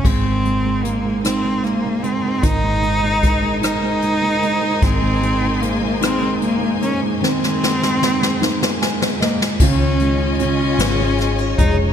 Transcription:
<<
  \new Staff \with { instrumentName = "String section" } { \time 6/8 \key aes \mixolydian \tempo 4. = 50 <ees' bes' c'' aes''>2.~ | <ees' bes' c'' aes''>2.~ | <ees' bes' c'' aes''>2.~ | <ees' bes' c'' aes''>2. |
<f' des'' ees'' aes''>2. | }
  \new Staff \with { instrumentName = "Cello" } { \time 6/8 \key aes \mixolydian c'4 bes8 c'8 bes8 c'8 | ees'4. ees'4. | c'4 bes8 c'8 bes8 des'8 | c'2~ c'8 bes8 |
des'4 des'4. ees'8 | }
  \new Staff \with { instrumentName = "Steel-string acoustic guitar" } { \time 6/8 \key aes \mixolydian r2. | r2. | ees8 c'8 aes'8 bes4 bes8 | ees8 c'8 aes'8 bes8 c'8 bes8 |
<ees f'>4 f'8 aes8 des'16 ees'16 aes8 | }
  \new Staff \with { instrumentName = "Felt piano" } { \time 6/8 \key aes \mixolydian r2. | r2. | r2. | r2 aes''8 ees''8 |
r2. | }
  \new Staff \with { instrumentName = "Felt piano" } { \clef bass \time 6/8 \key aes \mixolydian aes16 aes16 aes16 aes16 aes16 aes16 ees'16 aes16 aes16 aes16 aes16 aes16 | ees16 aes16 aes16 aes16 aes16 aes16 ees'16 aes16 aes16 aes16 aes16 aes16 | aes16 aes16 aes16 aes16 aes16 aes16 ees'16 aes16 aes16 aes16 aes16 aes16 | c'16 aes16 aes16 aes16 aes16 aes16 ees'16 aes16 aes16 aes16 aes16 aes16 |
des8 aes8 des4. aes8 | }
  \new Staff \with { instrumentName = "Fingered electric bass" } { \clef bass \time 6/8 \key aes \mixolydian aes,,2. | aes,,2. | aes,,2. | r2. |
des,4. aes,,4 f,,8 | }
  \new DrumStaff \with { instrumentName = "Drums" } \drummode { \time 6/8 <cymc bd>8 hh8 hh8 <hh ss>8 <hh ss>8 hh8 | <hh bd>8 hh8 <hh bd>8 <hh ss>8 hh8 hh8 | <hh bd>8 hh8 hh8 <hh ss>8 hh8 hh8 | sn16 sn16 sn16 sn16 sn16 sn16 sn16 sn16 sn16 sn16 sn16 sn16 |
<cymc bd>8 hh8 hh8 <hh sn>8 <hh sn>8 <hh bd>8 | }
>>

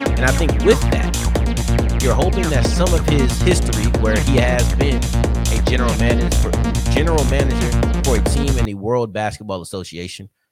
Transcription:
<<
  \new Staff \with { instrumentName = "Acid bass" } { \clef bass \time 4/4 \key bes \minor \tempo 4 = 139 bes,16 bes,16 bes,,16 bes,16 bes,16 bes16 des16 bes,16 bes16 f16 bes,,16 bes,16 bes,16 bes16 bes,16 bes,16 | r16 bes,16 bes,,16 bes,16 bes,16 bes16 des16 bes,16 bes16 f16 bes,,16 bes,16 bes,16 bes16 bes,16 bes,16 | bes,16 bes,16 bes,,16 bes,16 bes,16 bes16 des16 bes,16 bes16 f16 bes,,16 bes,16 bes,16 bes16 bes,16 bes,16 | r16 bes,16 bes,,16 bes,16 bes,16 bes16 des16 bes,16 bes16 f16 bes,,16 bes,16 bes,16 bes16 bes,16 bes,16 |
bes,16 bes,16 bes,,16 bes,16 bes,16 bes16 des16 bes,16 bes16 f16 bes,,16 bes,16 bes,16 bes16 bes,16 bes,16 | }
  \new Staff \with { instrumentName = "Sub bass" } { \clef bass \time 4/4 \key bes \minor r16 bes,,16 bes,,16 bes,,16 r16 bes,,16 bes,,16 bes,,16 r16 bes,,16 bes,,16 bes,,16 r16 bes,,16 bes,,16 bes,,16 | r16 bes,,16 bes,,16 bes,,16 r16 bes,,16 bes,,16 bes,,16 r16 bes,,16 bes,,16 bes,,16 r16 bes,,16 bes,,16 bes,,16 | r16 bes,,16 bes,,16 bes,,16 r16 bes,,16 bes,,16 bes,,16 r16 bes,,16 bes,,16 bes,,16 r16 bes,,16 bes,,16 bes,,16 | r16 bes,,16 bes,,16 bes,,16 r16 bes,,16 bes,,16 bes,,16 r16 bes,,16 bes,,16 bes,,16 r16 bes,,16 bes,,16 bes,,16 |
r16 bes,,16 bes,,16 bes,,16 r16 bes,,16 bes,,16 bes,,16 r16 bes,,16 bes,,16 bes,,16 r16 bes,,16 bes,,16 bes,,16 | }
  \new DrumStaff \with { instrumentName = "Drums" } \drummode { \time 4/4 <hh bd>16 hh16 hho16 hh16 <hh bd>16 hh16 hho16 hh16 <hh bd>16 hh16 hho16 hh16 <hh bd>16 hh16 hho16 hh16 | <hh bd>16 hh16 hho16 hh16 <hh bd>16 hh16 hho16 hh16 <hh bd>16 hh16 <hho bd>16 hh16 <hh bd>16 hh16 hho16 hh16 | <hh bd>16 hh16 hho16 hh16 <hh bd>16 hh16 hho16 hh16 <hh bd>16 hh16 hho16 hh16 <hh bd>16 hh16 hho16 hh16 | <hh bd>16 hh16 hho16 hh16 <hh bd>16 hh16 hho16 hh16 <hh bd>16 hh16 <hho bd>16 hh16 <hh bd>16 hh16 hho16 hh16 |
<hh bd>16 hh16 hho16 hh16 <hh bd>16 hh16 hho16 hh16 <hh bd>16 hh16 hho16 hh16 <hh bd>16 hh16 hho16 hh16 | }
>>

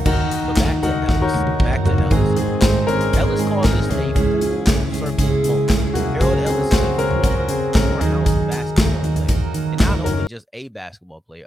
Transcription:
<<
  \new Staff \with { instrumentName = "Grand piano" } { \time 4/4 \key ees \dorian \tempo 4 = 117 <ees' ges' bes' ges''>4~ <ees' ges' bes' ges''>16 r16 <ees' ges' bes' ges''>8 r16 <ees' ges' bes' des''>4~ <ees' ges' bes' des''>16 <bes ges'>8 | <c' aes'>8 <c' aes'>8 <ees' c''>8 <des' bes'>4 <c' aes'>8 <ees' bes'>8 aes'8 | <des' aes'>4. r4. r16. aes'32 <bes ges'>8 | <des' aes'>8 <c' aes'>8 <ges' c''>8 <des' bes'>4 <c' aes'>8 <des' bes'>8 <ees' aes'>8 |
<ees' aes'>4. r2 <des' bes'>8 | }
  \new Staff \with { instrumentName = "Grand piano" } { \clef bass \time 4/4 \key ees \dorian ees4. r2 r8 | <ees aes>4. r2 <fes aes des'>8~ | <fes aes des'>4 r2. | <ges bes>8 r2. r8 |
r4 <ges bes ees'>8 r2 r8 | }
  \new Staff \with { instrumentName = "Steel-string acoustic guitar" } { \time 4/4 \key ees \dorian <ees ges ees' ges' bes'>4 <ges ees' ges' bes'>8 <ees' ges' bes'>4. <ges ees' ges' bes'>8 <ees' ges' bes'>8 | <aes, ees aes c' ees' aes'>8 <aes c' ees' aes'>8 <aes c' ees' aes'>8 <aes c' ees' aes'>8 <aes, ees aes c' ees' aes'>4 <aes c' ees' aes'>8 <des' fes' aes'>8 | <des aes des' fes' aes'>8 <des' fes' aes'>8 <aes des' fes' aes'>8 <des' fes' aes'>8 <des aes des' fes' aes'>4 <aes des' fes' aes'>8 <des' fes' aes'>8 | <des ges des' ges' bes'>8 <des' ges' bes'>8 <ges des' ges' bes'>8 <des' ges' bes'>8 <des ges des' ges' bes'>4 <ges des' ges' bes'>8 <ees ges ees' ges' bes'>8~ |
<ees ges ees' ges' bes'>8 <ees' ges' bes'>8 <ges ees' ges' bes'>8 <ees' ges' bes'>8 <ees ges ees' ges' bes'>4 <ges ees' ges' bes'>8 <ees' ges' bes'>8 | }
  \new Staff \with { instrumentName = "Picked electric bass" } { \clef bass \time 4/4 \key ees \dorian ees,8 r16 ees,16 ees,8 des,8 ees,8 ees,8 ees,8 ges,,8 | aes,,4 aes,,8 aes,,8 aes,,8 aes,8 aes,,8 des,8~ | des,4 des,8 des,8 des,8 des8 des,8 c,8 | des,4 des,8 des,8 des,8 des8 des,8 ees,8~ |
ees,4 ees,8 ees,8 ees,8 ees8 ees,8 ges,,8 | }
  \new DrumStaff \with { instrumentName = "Drums" } \drummode { \time 4/4 <cymc bd>8 hh8 <hc hh bd sn>8 <hh tomfh>8 <bd sn>8 tommh16 tommh16 bd16 toml16 tomfh16 tomfh16 | <hh bd>8 hh8 <hc hh bd sn>8 hh16 hh16 <hh bd>8 hh8 <hc hh bd sn>8 <hh tomfh>8 | <hh bd>8 hh8 <hc hh bd sn>8 hh16 hh16 <hh bd>8 hh8 <hc hh bd sn>8 <hh tomfh>8 | <hh bd>8 hh8 <hc hh bd sn>8 hh16 tomfh16 <hh bd>8 hh8 <hc hh bd sn>8 <hh tomfh>8 |
<hh bd>8 hh8 <hc hh bd sn>8 hh16 <hh tomfh>16 <hh bd>8 hh8 <hc hh bd sn>8 <hh tomfh>8 | }
>>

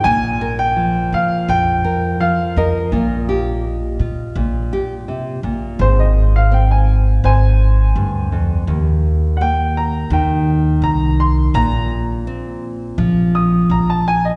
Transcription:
<<
  \new Staff \with { instrumentName = "Upright piano" } { \time 4/4 \key ees \major \tempo 4 = 84 aes''8. g''8. f''8 g''4 f''8 ees''8~ | ees''2. r4 | c''16 ees''8 f''16 g''16 aes''8. <c'' aes''>2 | r4 <ges'' g''>8 bes''8 g''4 bes''8 c'''8 |
bes''8 r2 ees'''8 bes''16 a''16 aes''16 ees''16 | }
  \new Staff \with { instrumentName = "Nylon-string guitar" } { \clef bass \time 4/4 \key ees \major << { f'8 bes'4 f'4 bes'8 f'8 bes'8 | f'8 g'4 f'4 g'4. | r4 c'2. | r4 bes2. |
r4 c'2. | } \\ { bes,4 f4 f,4 f4 | bes,4 r4 bes,4 c8 bes,8 | aes,2. g,8 f,8 | ees,2 ees2 |
bes,2 f2 | } >> }
  \new Staff \with { instrumentName = "Upright bass" } { \clef bass \time 4/4 \key ees \major bes,,4. bes,8 bes,,8 r4 f,8 | bes,,4. bes,8 bes,,8 r4 bes,,8 | aes,,2 aes,,4 d,4 | ees,2 ees,4 c,4 |
bes,,2 bes,,4 bes,,4 | }
>>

